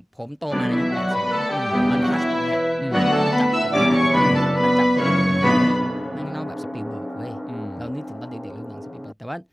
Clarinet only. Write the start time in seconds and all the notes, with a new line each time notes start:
0.91 D5
1.72 E5
2.12 C#5
2.53 B4
2.93 D5
3.33 F#5
3.73 E5
4.14 D5
4.99 A#4
5.44 F#4